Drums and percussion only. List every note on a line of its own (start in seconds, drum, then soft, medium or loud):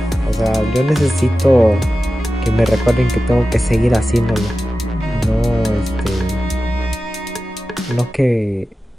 0.12 kick loud
0.12 closed hi-hat medium
0.33 closed hi-hat medium
0.46 closed hi-hat soft
0.54 closed hi-hat medium
0.76 closed hi-hat medium
0.88 cross-stick medium
0.97 snare loud
0.97 closed hi-hat medium
1.10 cross-stick medium
1.18 closed hi-hat medium
1.40 closed hi-hat medium
1.82 kick loud
1.82 closed hi-hat medium
2.03 closed hi-hat medium
2.25 cross-stick medium
2.25 closed hi-hat medium
2.46 closed hi-hat soft
2.59 cross-stick medium
2.67 snare loud
2.67 closed hi-hat medium
2.80 cross-stick medium
2.88 closed hi-hat soft
3.10 closed hi-hat medium
3.52 kick loud
3.52 closed hi-hat medium
3.74 closed hi-hat medium
3.95 closed hi-hat medium
4.16 closed hi-hat medium
4.29 cross-stick medium
4.37 snare loud
4.37 closed hi-hat medium
4.50 cross-stick medium
4.59 closed hi-hat medium
4.80 closed hi-hat medium
5.22 kick loud
5.22 closed hi-hat medium
5.44 closed hi-hat medium
5.65 cross-stick medium
5.65 closed hi-hat medium
5.86 closed hi-hat medium
5.99 cross-stick medium
6.08 snare loud
6.08 closed hi-hat medium
6.21 cross-stick medium
6.29 closed hi-hat soft
6.50 closed hi-hat medium
6.93 closed hi-hat medium
7.14 closed hi-hat medium
7.27 closed hi-hat soft
7.35 cross-stick medium
7.35 closed hi-hat medium
7.57 closed hi-hat medium
7.69 cross-stick medium
7.78 snare loud
7.78 closed hi-hat medium
7.91 cross-stick medium
7.99 closed hi-hat medium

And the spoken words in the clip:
O sea, yo necesito que me recuerden que tengo que seguir haciéndolo no este no que